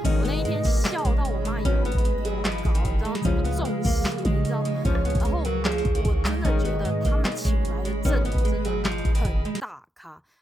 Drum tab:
CC |x-----------------------------------------------------------------------------------------------|------------------------------------------------------------------------------------------------|------------------------------------------------------------------------------------------------|------------------------------------------------------------------------------------------------|
HH |x-----------x-----------x-----------x-----------x---x---x---x-----------x-----------x-----------|x-----------x---x---x---x-----------x-----------x---x---x---x-----x-----x-----------x-----x-----|x-----------x-----------x-----------x-----------x---x---x---x-----------x-----------x-----------|x-----------x--x--x--x--x-----------x-----------x---x---x---x-----x-----x-----------o-----------|
CP |------------------------------------------------x-----------------------------------------------|------------------------------------------------x-----------------------------------------------|------------------------------------------------x-----------------------------------------------|------------------------------------------------x-----------------------------------x-----------|
SD |------------------------------------------------o-----------------------------------------------|------------------------------------------------o-----------------------------------------o-----|------------------------------------------------o-----------------------------------------------|------r-----------------------------------------o-----------------------------------o-----------|
BD |o-----------------------------------o-----------------------o-----------------------------------|o-----------------o-----------------------------------------o-----------o-----------------------|o-----------------------------------o-----------------------o-----------------------------------|o-----------------o-----------------------------------------o-----------o-----------------------|

CC |------------------------------------------------------------------------------------------------|------------------------------------------------------------------------------------------------|
HH |x-----------x-----------x-----------x-----------x---x---x---x-----------x-----------x-----------|x-----------x---x---x---x-----------x-----------x---x---x---x-----x-----x-----------x-----x-----|
CP |------------------------------------------------x-----------------------------------------------|------------------------------------------------x-----------------------------------------------|
SD |------------------------------------------------o-----------------------------------------------|------------------------------------------------o-----------------------------------------o-----|
BD |o-----------------------------------o-----------------------o-----------------------------------|o-----------------o-----------------------------------------o-----------o-----------------------|